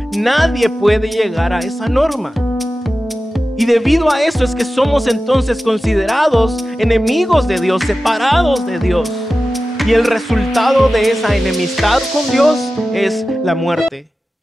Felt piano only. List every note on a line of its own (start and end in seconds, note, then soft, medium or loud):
0.00 0.30 D4 medium
0.38 0.79 B3 medium
0.88 1.29 A3 medium
1.37 1.78 B3 medium
1.87 2.28 D4 medium
2.37 2.78 B3 medium
2.86 3.27 A3 medium
3.35 3.76 C4 medium
3.85 4.26 E4 medium
4.35 4.76 B3 medium
4.84 5.25 A3 medium
5.34 5.75 C4 medium
5.84 6.25 E4 medium
6.34 6.74 B3 medium
6.84 7.24 A3 medium
7.33 7.74 B3 medium
7.83 8.23 D4 medium
8.33 8.73 B3 medium
8.82 9.23 A3 medium
9.31 9.71 B3 medium
9.80 10.21 D4 medium
10.30 10.71 B3 loud
10.80 11.20 A3 medium
11.29 11.70 C4 medium
11.78 12.19 E4 medium
12.28 12.69 B3 loud
12.77 13.18 A3 medium
13.28 13.69 C4 medium
13.77 13.88 E4 medium